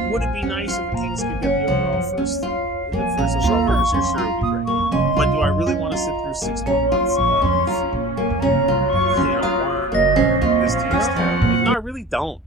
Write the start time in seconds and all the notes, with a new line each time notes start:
Already playing: D#2 F4 C5 F5 F6
0.16 A#1 G#5
0.42 F2 C#4 F#5
0.68 F4 F5
0.92 A#2 A#5
1.18 A#3 G#5
1.30 G#1
1.42 F#1 C#4 C#5 F#5
1.67 C2 F3
1.93 F#2
2.17 D#2 C#4
2.43 F4 F5
2.92 F2 A#3 G#5
3.18 A#1 C#4 F5 A#5
3.43 D#2 F4
3.67 A#1 C#6
3.92 F2 C#4 C6
4.16 F4 A#5
4.41 A#2 D#6
4.66 A#3 C#6
4.79 F2
4.92 F#1 C#4 D#5 C6
5.17 C2 F4
5.41 F#2
5.66 D#2 C#4
5.92 F4 A#5
6.42 G#1 A#3 G#5
6.66 A#1 C#3 A#3 C#4 C#5 A#5
6.90 D#2 F4 C6
7.16 A#1 C#6
7.42 F2 C#4 C6
7.67 F4 A#5
7.93 A#2
8.16 A#3 G#5
8.30 F2
8.40 F#1 C#4 C#5 A#5
8.45 F#3 F4
8.68 C2 F4
8.89 F#2 C#6
9.14 D#2 C#4 C6
9.40 F4 A#5 D#6
9.92 F#1 A#3 D#5 A#6
10.16 A#1 C4 C#4 C5
10.41 D#2 F4 D#5
10.66 A#1 F5
10.91 F2 C#4 G#5 F6
11.16 F3 F#5
11.42 A#2
11.66 A#3